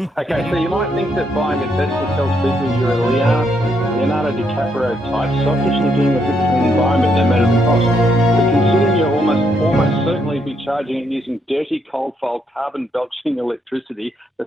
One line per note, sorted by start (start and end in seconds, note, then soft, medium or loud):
0.31 0.39 C#2 soft
0.31 0.68 C#4 medium
0.31 0.49 C#5 soft
0.31 0.49 F5 soft
0.31 0.50 G#5 soft
0.50 0.59 C#2 soft
0.50 0.69 C#5 soft
0.50 0.70 F5 soft
0.50 0.68 G#5 soft
0.70 0.79 C#2 soft
0.70 0.90 G#4 medium
0.70 0.90 C#5 soft
0.70 0.90 F5 soft
0.70 0.88 G#5 soft
0.89 0.97 C#2 soft
0.89 0.98 C#2 soft
0.89 1.26 F4 medium
0.89 1.10 C#5 soft
0.89 1.10 F5 soft
0.89 1.07 G#5 soft
1.09 1.17 C#2 soft
1.09 1.30 C#5 soft
1.09 1.29 F5 soft
1.09 1.27 G#5 soft
1.27 1.36 C#2 soft
1.27 1.47 F4 medium
1.27 1.48 C#5 soft
1.27 1.49 F5 soft
1.27 1.47 G#5 soft
1.48 1.56 F#1 medium
1.48 1.56 F#2 medium
1.48 1.86 F#4 medium
1.48 1.67 C#5 soft
1.48 1.67 F#5 soft
1.48 1.67 A5 soft
1.68 1.75 F#1 soft
1.68 1.76 F#2 soft
1.68 1.87 C#5 soft
1.68 1.87 F#5 soft
1.68 1.86 A5 soft
1.86 1.94 F#1 soft
1.86 1.95 F#2 soft
1.86 2.06 D#4 medium
1.86 2.06 C#5 soft
1.86 2.06 F#5 soft
1.86 2.05 A5 soft
2.06 2.15 F#1 medium
2.06 2.14 F#2 soft
2.06 2.64 C#4 medium
2.06 2.26 C#5 soft
2.06 2.26 F#5 medium
2.06 2.24 A5 soft
2.25 2.34 F#1 medium
2.25 2.33 F#2 soft
2.25 2.45 C#5 soft
2.25 2.45 F#5 soft
2.25 2.44 A5 soft
2.45 2.53 F#1 medium
2.45 2.53 F#2 medium
2.45 2.64 C#5 soft
2.45 2.64 F#5 soft
2.45 2.64 A5 soft
2.64 2.72 A#1 medium
2.64 2.72 A#2 medium
2.64 3.02 F4 medium
2.64 2.82 C#5 medium
2.64 2.83 F5 medium
2.64 2.83 F5 soft
2.83 2.92 A#1 soft
2.83 2.91 A#2 medium
2.83 3.00 C#5 medium
2.83 3.01 F5 soft
2.83 3.02 F5 soft
3.02 3.11 A#1 medium
3.02 3.11 A#2 medium
3.02 3.23 C5 medium
3.02 3.21 C#5 soft
3.02 3.21 F5 soft
3.22 3.30 A#1 medium
3.22 3.31 A#2 soft
3.22 3.62 A#4 medium
3.22 3.40 C#5 soft
3.22 3.41 F5 soft
3.41 3.50 A#1 medium
3.41 3.50 A#2 medium
3.41 3.60 C#5 soft
3.41 3.59 F5 soft
3.60 3.70 A#1 medium
3.60 3.69 A#2 soft
3.60 3.82 F#4 medium
3.60 3.80 C#5 soft
3.60 3.79 F5 soft
3.60 3.80 F5 soft
3.81 3.90 G#1 medium
3.81 3.90 G#2 medium
3.81 4.42 F4 medium
3.81 3.99 C#5 soft
3.81 3.99 F5 soft
3.81 4.01 G#5 soft
4.00 4.09 G#1 soft
4.00 4.10 G#2 soft
4.00 4.20 C#5 soft
4.00 4.20 F5 soft
4.00 4.21 G#5 soft
4.21 4.30 G#1 soft
4.21 4.29 G#2 soft
4.21 4.41 C#5 soft
4.21 4.41 F5 soft
4.21 4.41 G#5 soft
4.41 4.49 G#1 soft
4.41 4.49 G#2 soft
4.41 5.01 D#4 soft
4.41 4.61 C5 soft
4.41 4.61 G#5 soft
4.60 4.69 G#1 soft
4.60 4.68 G#2 soft
4.60 4.81 C5 soft
4.60 4.81 G#5 soft
4.81 4.90 G#1 soft
4.81 4.89 G#2 soft
4.81 5.01 C5 soft
4.81 5.00 G#5 soft
4.81 5.01 G#5 soft
5.01 6.15 C#2 medium
5.01 6.15 G#2 medium
5.01 6.15 C#3 medium
5.01 5.38 C#4 medium
5.01 7.33 C#4 soft
5.01 5.19 F4 soft
5.01 5.19 G#4 soft
5.01 5.38 C#5 medium
5.01 7.32 C#5 medium
5.01 6.18 F5 medium
5.01 6.15 F5 soft
5.01 5.19 G#5 soft
5.01 6.15 G#5 soft
5.21 5.41 C#4 soft
5.21 5.40 F4 soft
5.21 5.40 F5 soft
5.38 5.59 F4 soft
5.38 5.60 G#4 soft
5.38 5.60 G#4 medium
5.38 5.59 G#5 medium
5.38 5.60 G#5 soft
5.59 5.80 C#4 soft
5.59 5.96 F4 medium
5.59 5.79 F4 soft
5.59 5.79 F5 soft
5.59 5.97 F5 medium
5.80 5.98 F4 soft
5.80 5.98 G#4 soft
5.80 5.98 G#5 soft
5.98 6.19 C#4 soft
5.98 6.17 F4 medium
5.98 6.19 F4 soft
5.98 6.06 F5 medium
5.98 6.19 F5 soft
6.17 7.35 F#1 medium
6.17 7.35 F#2 medium
6.17 6.37 A3 medium
6.17 6.58 F#4 medium
6.17 6.37 A4 medium
6.17 7.34 F#5 medium
6.17 7.36 F#5 soft
6.17 6.58 F#5 medium
6.17 6.37 A5 soft
6.17 7.36 A5 soft
6.21 7.37 A2 soft
6.38 6.58 C#4 soft
6.38 6.58 F#4 medium
6.38 6.58 F#5 medium
6.57 6.78 A3 medium
6.57 6.77 D#4 medium
6.57 6.78 A4 medium
6.57 6.76 D#5 medium
6.57 6.78 A5 soft
6.76 6.97 C#4 medium
6.76 6.97 F#4 medium
6.76 7.35 C#5 medium
6.76 6.97 F#5 medium
6.80 7.37 C#4 medium
6.96 7.15 A3 medium
6.96 7.15 A4 medium
6.96 7.14 A5 medium
7.17 7.36 C#4 medium
7.17 7.36 F#4 medium
7.17 7.36 F#5 medium
7.34 8.52 A#1 medium
7.34 8.52 A#2 medium
7.34 7.90 A#2 medium
7.34 7.54 A#3 medium
7.34 7.91 C#4 medium
7.34 7.54 F4 medium
7.34 7.74 F4 loud
7.34 9.14 C#5 medium
7.34 7.53 C#5 medium
7.34 9.13 F5 medium
7.34 7.73 F5 medium
7.34 7.90 F5 medium
7.34 8.50 A#5 medium
7.55 7.75 C#4 medium
7.55 7.75 A#4 medium
7.55 7.74 F5 medium
7.73 7.94 A#3 medium
7.73 7.94 F4 medium
7.73 7.93 C5 medium
7.73 7.93 C#5 medium
7.73 7.94 C6 medium
7.93 8.52 A#2 medium
7.93 8.13 C#4 medium
7.93 8.51 C#4 medium
7.93 8.13 A#4 medium
7.93 8.33 A#4 medium
7.93 8.52 F5 medium
7.93 8.14 F5 medium
7.93 8.33 A#5 medium
8.14 8.31 A#3 medium
8.14 8.31 F4 medium
8.14 8.32 C#5 medium
8.32 8.53 C#4 medium
8.32 8.52 F#4 medium
8.32 8.52 A#4 medium
8.32 8.53 F5 medium
8.32 8.53 F#5 medium
8.52 9.50 G#1 medium
8.52 9.50 G#2 medium
8.52 9.08 G#2 medium
8.52 9.12 G#2 medium
8.52 9.11 C#4 medium
8.52 9.12 F4 medium
8.52 8.71 F4 medium
8.52 8.71 G#4 medium
8.52 9.12 F5 medium
8.52 9.12 G#5 medium
8.52 8.71 G#5 soft
8.52 9.53 G#5 medium
8.73 8.92 C#4 medium
8.73 8.92 F4 medium
8.73 8.93 F5 soft
8.93 9.12 F4 soft
8.93 9.11 G#4 soft
8.93 9.13 G#5 soft
9.11 9.19 G#2 soft
9.11 9.52 G#2 soft
9.11 9.53 C4 medium
9.11 9.31 D#4 soft
9.11 9.73 D#4 medium
9.11 9.31 G#4 soft
9.11 9.52 C5 soft
9.11 9.70 D#5 soft
9.11 9.52 G#5 medium
9.11 9.52 G#5 soft
9.11 9.32 C6 soft
9.22 9.28 G#2 soft
9.29 9.35 G#2 soft
9.33 9.43 G#2 soft
9.33 9.53 C4 soft
9.33 9.53 C5 soft
9.33 9.53 G#5 soft
9.45 9.50 G#2 medium
9.51 9.57 G#2 medium
9.51 9.73 D#4 soft
9.51 9.72 G#4 soft
9.51 9.73 C6 soft
9.58 9.65 G#2 medium
9.71 9.93 C#2 medium
9.71 9.90 G#2 medium
9.71 9.93 C#3 medium
9.71 9.90 C#3 medium
9.71 9.89 C#4 medium
9.71 9.95 F4 medium
9.71 9.94 G#4 medium
9.71 9.93 C#5 medium
9.71 9.88 C#5 medium
9.71 9.87 F5 medium
9.71 9.89 F5 medium
9.71 9.93 G#5 medium
9.71 9.95 G#5 medium
9.75 9.90 C#4 medium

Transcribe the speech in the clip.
Okay, so you might think that buying a Tesla tells people you're a Leonardo, Leonardo DiCaprio type, selfishly doing a bit for the environment, no matter the cost. But considering you'll almost almost certainly be charging it using dirty, coal-fired, carbon-belching electricity, the